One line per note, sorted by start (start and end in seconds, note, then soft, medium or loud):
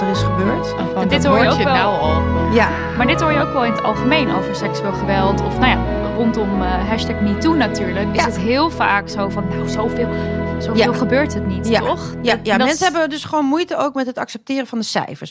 0.00 0.14 G#2 soft
0.00 0.22 E3 medium
0.00 0.28 G#3 soft
0.00 0.45 E4 soft
0.00 0.16 G#4 medium
0.00 0.61 G#4 medium
0.00 0.13 B4 medium
0.00 0.23 B4 medium
0.00 0.77 B4 medium
0.00 1.56 E5 medium
0.00 0.15 G#5 medium
0.14 0.40 G#1 medium
0.14 0.40 G#2 medium
0.14 1.10 G#2 medium
0.14 0.45 E4 medium
0.14 0.47 C#5 medium
0.14 0.47 C#6 loud
0.29 2.99 G#3 soft
0.45 0.57 B2 medium
0.45 0.53 E3 medium
0.45 1.05 E3 medium
0.45 0.58 E3 medium
0.45 0.53 B3 medium
0.45 0.57 B3 soft
0.45 0.57 E4 medium
0.45 0.93 E4 medium
0.45 0.54 E4 medium
0.45 0.78 G#4 medium
0.45 1.05 B4 medium
0.45 0.94 B4 medium
0.45 0.80 B5 medium
0.62 1.73 G#4 medium
0.78 0.89 B2 medium
0.78 0.89 E3 medium
0.78 0.86 E3 soft
0.78 0.86 B3 medium
0.78 0.89 B3 medium
0.78 0.89 E4 medium
0.78 0.87 E4 soft
0.78 1.09 B4 medium
0.78 1.39 B4 medium
0.94 1.23 E4 soft
1.08 1.35 E1 medium
1.08 1.34 E2 medium
1.08 2.94 E3 medium
1.08 2.04 E3 medium
1.08 1.16 A4 medium
1.08 2.94 B4 medium
1.08 1.39 C#5 medium
1.08 1.26 A5 medium
1.24 2.19 E4 soft
1.24 2.02 G#4 medium
1.24 2.05 G#5 medium
1.39 1.51 B2 medium
1.39 1.51 E3 medium
1.39 1.48 E3 medium
1.39 1.52 B3 medium
1.39 1.48 B3 medium
1.39 1.52 E4 soft
1.39 1.50 E4 medium
1.39 1.72 B4 medium
1.39 1.89 B4 medium
1.57 2.50 E5 medium
1.73 1.84 B2 medium
1.73 1.84 E3 medium
1.73 1.81 E3 soft
1.73 1.81 B3 medium
1.73 1.84 B3 medium
1.73 1.84 E4 medium
1.73 1.82 E4 medium
1.73 2.66 G#4 medium
1.73 2.35 C#5 medium
1.90 2.34 B4 soft
2.03 2.29 E1 medium
2.03 2.29 E2 medium
2.03 3.00 E3 soft
2.03 2.20 C#5 medium
2.03 2.21 C#6 loud
2.19 3.29 E4 soft
2.19 2.97 B4 medium
2.19 2.98 B5 medium
2.34 2.46 B2 medium
2.34 2.42 E3 medium
2.34 2.47 E3 medium
2.34 2.43 B3 medium
2.34 2.47 B3 medium
2.34 2.43 E4 medium
2.34 2.47 E4 medium
2.34 2.67 B4 medium
2.34 2.82 B4 soft
2.52 5.87 E5 medium
2.67 2.78 B2 medium
2.67 2.76 E3 soft
2.67 2.79 E3 medium
2.67 2.79 B3 medium
2.67 2.76 B3 soft
2.67 2.79 E4 medium
2.67 2.77 E4 medium
2.67 3.29 G#4 medium
2.67 2.99 G#4 soft
2.83 2.99 B4 soft
2.98 3.24 C#2 medium
2.98 3.93 C#3 soft
2.98 3.24 C#3 medium
2.98 3.61 E3 medium
2.98 3.61 A4 medium
2.98 3.13 C#5 medium
2.98 3.04 C#6 medium
3.12 3.77 A3 soft
3.12 3.64 D#5 medium
3.12 3.64 D#6 medium
3.29 3.41 C#3 medium
3.29 3.41 E3 medium
3.29 3.38 E3 soft
3.29 3.38 A3 medium
3.29 3.42 A3 medium
3.29 3.61 E4 medium
3.29 3.42 E4 soft
3.29 3.39 E4 medium
3.29 3.62 A4 medium
3.46 4.41 A4 soft
3.62 3.74 C#3 medium
3.62 3.71 E3 soft
3.62 3.74 E3 medium
3.62 4.57 E3 medium
3.62 3.70 A3 soft
3.62 3.74 A3 medium
3.62 4.24 E4 medium
3.62 3.74 E4 soft
3.62 3.71 E4 medium
3.62 4.56 A4 medium
3.62 3.94 C#5 medium
3.62 3.95 C#5 medium
3.62 3.93 C#6 medium
3.78 4.73 A3 soft
3.93 4.20 C#2 medium
3.93 4.88 C#3 medium
3.93 4.20 C#3 medium
3.93 4.60 B4 medium
3.93 4.25 E5 medium
3.93 4.59 B5 medium
4.09 5.87 C#4 soft
4.25 4.37 C#3 medium
4.25 4.37 E3 medium
4.25 4.34 E3 soft
4.25 4.33 A3 soft
4.25 4.38 A3 soft
4.25 4.57 E4 soft
4.25 4.34 E4 medium
4.25 4.38 E4 soft
4.25 4.58 D#5 medium
4.42 4.91 A4 soft
4.58 4.70 C#3 medium
4.58 4.91 E3 soft
4.58 4.70 E3 medium
4.58 4.67 E3 soft
4.58 4.70 A3 soft
4.58 4.67 A3 soft
4.58 5.20 E4 soft
4.58 4.70 E4 soft
4.58 4.67 E4 medium
4.58 4.91 A4 medium
4.58 4.89 A4 medium
4.58 4.90 C#5 medium
4.58 4.91 A5 medium
4.74 4.91 A3 soft
4.89 5.51 C#2 medium
4.89 5.87 C#3 soft
4.89 5.51 C#3 medium
4.89 5.54 F#3 medium
4.89 5.51 F#3 medium
4.89 5.50 A#3 medium
4.89 5.51 E4 soft
4.89 5.21 F#4 medium
4.89 5.05 A#4 medium
4.89 5.54 A#4 medium
4.89 5.06 A#5 medium
5.04 5.87 A#3 soft
5.04 5.56 G#4 medium
5.04 5.55 G#5 medium
5.21 5.34 C#3 medium
5.21 5.34 E3 medium
5.21 5.33 A#3 soft
5.21 5.69 E4 soft
5.21 5.33 F#4 soft
5.21 5.84 A#4 medium
5.38 5.87 A#4 soft
5.53 5.86 A#1 medium
5.53 5.86 A#2 medium
5.53 5.67 C#3 medium
5.53 5.67 E3 soft
5.53 5.87 F#3 medium
5.53 5.85 F#3 soft
5.53 5.85 A#3 soft
5.53 5.66 A#3 soft
5.53 5.85 E4 medium
5.53 5.85 F#4 medium
5.53 5.66 F#4 soft
5.53 5.85 A#4 medium
5.53 5.85 F#5 medium
5.85 6.51 B1 medium
5.85 6.52 B2 soft
5.85 6.51 B2 soft
5.85 6.17 G#3 medium
5.85 6.17 G#3 soft
5.85 6.17 B3 medium
5.85 6.17 D#4 medium
5.85 6.18 E4 soft
5.85 6.18 G#4 soft
5.85 6.17 B4 soft
5.85 6.19 D#5 medium
6.02 9.11 B3 soft
6.17 6.31 B2 soft
6.17 6.31 E3 soft
6.17 6.55 G#3 soft
6.17 6.52 G#3 soft
6.17 6.52 B3 medium
6.17 6.31 B3 soft
6.17 6.54 E4 soft
6.17 6.52 E4 soft
6.17 6.31 G#4 soft
6.17 6.85 B4 medium
6.17 6.54 B4 soft
6.17 6.51 E5 medium
6.35 7.57 B4 soft
6.51 6.85 B1 medium
6.51 6.64 B2 soft
6.51 6.87 B2 medium
6.51 6.85 B2 soft
6.51 6.64 D#3 soft
6.51 6.85 A3 soft
6.51 6.88 A3 soft
6.51 6.85 C#4 soft
6.51 6.65 C#4 soft
6.51 6.86 D#4 soft
6.51 6.85 F#4 medium
6.51 6.65 A4 soft
6.51 6.84 C#5 soft
6.51 6.84 F#5 medium
6.70 6.87 D#4 soft
6.85 8.91 E1 medium
6.85 8.91 E2 soft
6.85 7.93 E3 soft
6.85 8.91 G#3 medium
6.85 7.17 G#3 soft
6.85 7.17 B3 soft
6.85 8.91 E4 soft
6.85 8.87 E4 medium
6.85 8.91 G#4 soft
6.85 8.87 B4 medium
6.85 8.87 E5 medium
7.03 8.11 E4 soft
7.20 7.34 B2 soft
7.20 7.34 E3 soft
7.20 7.34 B3 soft
7.20 7.38 B3 medium
7.20 7.34 G#4 soft
7.20 7.76 G#4 soft
7.39 7.93 A3 medium
7.39 8.51 E5 soft
7.58 7.71 B2 soft
7.58 7.71 E3 soft
7.58 7.71 B3 soft
7.58 7.71 G#4 soft
7.58 8.70 B4 soft
7.77 8.30 G#4 soft
7.94 9.09 E3 soft
7.94 8.30 G#3 medium
8.12 9.24 E4 soft
8.31 8.46 B2 soft
8.31 9.08 E3 soft
8.31 8.46 E3 soft
8.31 8.46 B3 soft
8.31 8.91 G#4 soft
8.31 8.46 G#4 soft
8.52 9.37 E5 soft
8.71 8.85 B2 soft
8.71 8.85 E3 soft
8.71 8.85 B3 soft
8.71 8.85 G#4 soft
8.71 11.48 B4 soft
8.92 9.31 G#4 soft
9.09 12.22 E1 soft
9.09 12.22 E2 soft
9.09 12.22 B2 soft
9.09 12.22 E3 soft
9.09 13.01 E3 soft
9.09 12.22 G#3 soft
9.09 12.22 G#3 medium
9.09 12.22 B3 soft
9.09 12.22 E4 medium
9.09 12.22 E4 soft
9.09 12.22 G#4 soft
9.09 12.22 B4 medium
9.09 12.22 E5 medium
9.18 12.96 B3 soft
9.25 12.99 E4 soft
9.32 13.03 G#4 soft
9.39 13.06 E5 soft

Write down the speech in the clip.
er is gebeurd? Oh, dit dat hoor je ook wel. nou al. Ja, Maar dit hoor je ook wel in het algemeen over seksueel geweld. Of nou ja, rondom eh hashtag MeToo natuurlijk. Is Ja. het heel vaak zo van, nou zoveel, zoveel Ja. gebeurt het niet, Ja. toch? ja, ja dat mensen hebben dus gewoon moeite ook met het accepteren van de cijfers.